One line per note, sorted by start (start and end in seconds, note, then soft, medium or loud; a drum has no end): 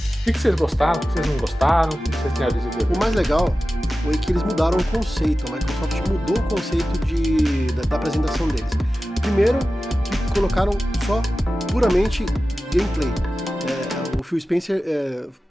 0.00 0.23 G1 loud
0.00 4.31 F4 medium
0.05 closed hi-hat soft
0.13 open hi-hat loud
0.22 3.24 A#3 medium
0.27 0.67 D2 loud
0.27 closed hi-hat medium
0.35 snare loud
0.48 4.77 G5 medium
0.58 cross-stick medium
0.58 open hi-hat loud
0.72 0.78 G1 medium
0.72 kick loud
0.72 closed hi-hat medium
0.80 1.13 A#3 medium
0.80 1.13 F4 medium
0.80 1.13 G4 medium
0.80 1.13 A4 medium
0.80 1.13 D5 medium
0.94 closed hi-hat medium
1.02 kick loud
1.02 open hi-hat loud
1.17 1.24 A#3 loud
1.17 1.24 F4 medium
1.17 1.24 G4 medium
1.17 1.24 A4 medium
1.17 1.24 D5 loud
1.17 closed hi-hat medium
1.24 1.56 G1 medium
1.24 snare loud
1.39 kick medium
1.39 cross-stick medium
1.39 closed hi-hat soft
1.47 open hi-hat loud
1.61 1.67 D2 medium
1.61 cross-stick medium
1.61 closed hi-hat medium
1.69 kick loud
1.83 closed hi-hat soft
1.91 open hi-hat loud
2.05 2.45 D2 loud
2.05 closed hi-hat medium
2.13 2.27 A#3 medium
2.13 2.27 F4 medium
2.13 2.27 G4 medium
2.13 2.27 A4 medium
2.13 2.27 D5 medium
2.13 snare loud
2.36 3.24 A#3 medium
2.36 3.24 F4 medium
2.36 3.24 G4 medium
2.36 3.24 A4 medium
2.36 3.24 D5 medium
2.36 open hi-hat loud
2.50 2.56 G1 medium
2.50 kick loud
2.50 closed hi-hat medium
2.72 closed hi-hat soft
2.80 2.91 C2 medium
2.80 kick loud
2.80 open hi-hat loud
2.94 closed hi-hat medium
3.02 3.21 F1 medium
3.02 snare loud
3.17 kick medium
3.17 closed hi-hat soft
3.24 3.36 D1 loud
3.24 8.34 D4 medium
3.24 snare medium
3.24 open hi-hat loud
3.39 3.45 D1 loud
3.39 closed hi-hat medium
3.47 3.79 D1 loud
3.47 kick loud
3.54 7.67 C5 medium
3.61 closed hi-hat soft
3.69 open hi-hat loud
3.83 4.23 A1 loud
3.83 closed hi-hat medium
3.91 snare loud
4.13 cross-stick medium
4.13 open hi-hat loud
4.28 4.34 D1 medium
4.28 kick loud
4.28 closed hi-hat medium
4.35 4.69 F3 medium
4.35 4.69 C4 medium
4.35 4.69 D4 medium
4.35 4.69 E4 medium
4.35 4.69 A4 medium
4.50 closed hi-hat soft
4.58 kick loud
4.58 open hi-hat loud
4.72 4.80 F3 loud
4.72 4.80 C4 medium
4.72 4.80 D4 medium
4.72 4.80 E4 medium
4.72 4.80 A4 loud
4.72 closed hi-hat medium
4.80 5.12 D1 medium
4.80 snare loud
4.94 kick medium
4.94 cross-stick medium
4.94 closed hi-hat soft
5.02 open hi-hat loud
5.17 5.23 A1 medium
5.17 cross-stick medium
5.17 closed hi-hat medium
5.24 kick loud
5.39 closed hi-hat soft
5.47 open hi-hat medium
5.61 6.01 A1 loud
5.61 closed hi-hat medium
5.69 5.83 F3 medium
5.69 5.83 C4 medium
5.69 5.83 D4 medium
5.69 5.83 E4 medium
5.69 5.83 A4 medium
5.69 snare loud
5.83 closed hi-hat soft
5.91 6.34 F3 medium
5.91 6.34 C4 medium
5.91 6.34 D4 medium
5.91 6.34 E4 medium
5.91 6.34 A4 medium
5.91 open hi-hat loud
6.05 6.12 D1 medium
6.05 kick loud
6.05 closed hi-hat medium
6.28 closed hi-hat medium
6.36 6.47 G1 medium
6.36 6.78 F3 medium
6.36 6.78 C4 medium
6.36 6.78 D4 medium
6.36 6.78 E4 medium
6.36 6.78 C5 medium
6.36 kick loud
6.36 open hi-hat loud
6.50 closed hi-hat medium
6.58 snare loud
6.72 6.78 C2 medium
6.72 kick medium
6.72 closed hi-hat soft
6.80 6.96 G1 medium
6.80 6.94 F3 medium
6.80 6.94 C4 medium
6.80 6.94 D4 medium
6.80 6.94 E4 medium
6.80 6.94 A4 medium
6.80 snare medium
6.80 open hi-hat loud
6.94 7.01 D1 medium
6.94 closed hi-hat medium
7.02 7.34 G1 loud
7.02 11.60 F4 medium
7.02 kick loud
7.17 closed hi-hat soft
7.22 10.36 A#3 medium
7.22 open hi-hat loud
7.39 7.78 D2 loud
7.39 closed hi-hat medium
7.47 snare loud
7.69 cross-stick soft
7.69 open hi-hat loud
7.83 7.89 G1 medium
7.83 kick loud
7.83 closed hi-hat medium
7.90 8.24 A#3 medium
7.90 8.24 F4 medium
7.90 8.24 G4 medium
7.90 8.24 A4 medium
7.90 8.24 D5 medium
7.90 11.19 G5 medium
8.05 closed hi-hat soft
8.13 kick loud
8.13 open hi-hat loud
8.28 8.35 A#3 loud
8.28 8.35 F4 medium
8.28 8.35 G4 medium
8.28 8.35 A4 medium
8.28 8.35 D5 loud
8.28 closed hi-hat medium
8.35 8.67 G1 medium
8.35 snare loud
8.50 kick medium
8.50 cross-stick medium
8.50 closed hi-hat medium
8.57 open hi-hat loud
8.72 8.78 D2 medium
8.72 cross-stick medium
8.72 closed hi-hat medium
8.80 kick loud
8.94 closed hi-hat soft
9.02 open hi-hat loud
9.16 9.56 D2 loud
9.16 closed hi-hat medium
9.24 9.38 A#3 medium
9.24 9.38 F4 medium
9.24 9.38 G4 medium
9.24 9.38 A4 medium
9.24 9.38 D5 medium
9.24 snare loud
9.46 10.35 A#3 medium
9.46 10.35 F4 medium
9.46 10.34 G4 medium
9.46 10.35 A4 medium
9.46 10.35 D5 medium
9.46 open hi-hat loud
9.61 9.67 G1 medium
9.61 kick loud
9.61 closed hi-hat medium
9.83 closed hi-hat medium
9.91 10.02 C2 medium
9.91 kick loud
9.91 open hi-hat loud
10.05 closed hi-hat medium
10.13 10.32 F1 medium
10.13 snare loud
10.28 kick medium
10.28 closed hi-hat medium
10.35 10.47 D1 loud
10.35 14.19 D4 medium
10.35 snare medium
10.35 open hi-hat loud
10.50 10.56 D1 loud
10.50 closed hi-hat medium
10.58 10.90 D1 loud
10.58 kick loud
10.72 closed hi-hat soft
10.80 open hi-hat loud
10.89 14.19 C5 medium
10.94 11.34 A1 loud
10.94 closed hi-hat medium
11.02 snare loud
11.24 cross-stick medium
11.24 open hi-hat loud
11.39 11.45 D1 medium
11.39 kick loud
11.39 closed hi-hat medium
11.46 11.80 F3 medium
11.46 11.80 C4 medium
11.46 11.80 D4 medium
11.46 11.80 E4 medium
11.46 11.80 A4 medium
11.61 closed hi-hat medium
11.69 kick loud
11.69 open hi-hat loud
11.83 11.91 F3 loud
11.83 11.91 C4 medium
11.83 11.91 D4 medium
11.83 11.91 E4 medium
11.83 11.91 A4 loud
11.83 closed hi-hat medium
11.91 12.23 D1 medium
11.91 snare loud
12.05 kick medium
12.05 cross-stick medium
12.05 closed hi-hat medium
12.13 open hi-hat loud
12.28 12.34 A1 medium
12.28 cross-stick medium
12.28 closed hi-hat medium
12.35 kick loud
12.50 closed hi-hat soft
12.58 open hi-hat loud
12.72 13.12 A1 loud
12.72 closed hi-hat medium
12.80 12.94 F3 medium
12.80 12.94 C4 medium
12.80 12.94 D4 medium
12.80 12.94 E4 medium
12.80 12.94 A4 medium
12.80 snare loud
12.94 closed hi-hat soft
13.02 13.45 F3 medium
13.02 13.45 C4 medium
13.02 13.45 D4 medium
13.02 13.45 E4 medium
13.02 13.45 A4 medium
13.02 open hi-hat loud
13.16 13.23 D1 medium
13.16 kick loud
13.16 closed hi-hat medium
13.24 cross-stick medium
13.24 swell medium
13.39 closed hi-hat medium
13.47 13.89 F3 medium
13.47 13.89 C4 medium
13.47 13.89 D4 medium
13.47 13.89 E4 medium
13.47 13.89 C5 medium
13.47 open hi-hat loud
13.61 closed hi-hat medium
13.69 snare loud
13.83 closed hi-hat medium
13.91 14.05 F3 medium
13.91 14.05 C4 medium
13.91 14.05 D4 medium
13.91 14.05 E4 medium
13.91 14.05 A4 medium
13.91 cross-stick medium
13.91 snare medium
13.91 open hi-hat loud
14.05 closed hi-hat medium
14.13 14.19 G1 loud
14.13 kick loud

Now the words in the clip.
o que, vocês gostaram? O que, vocês não gostaram? O que, que vocês têm a dizer do evento? O mais legal foi que eles mudaram o conceito. A Microsoft mudou o conceito de, da, da apresentação deles. Primeiro, que colocaram só puramente gameplay. Né? O Phil Spencer é,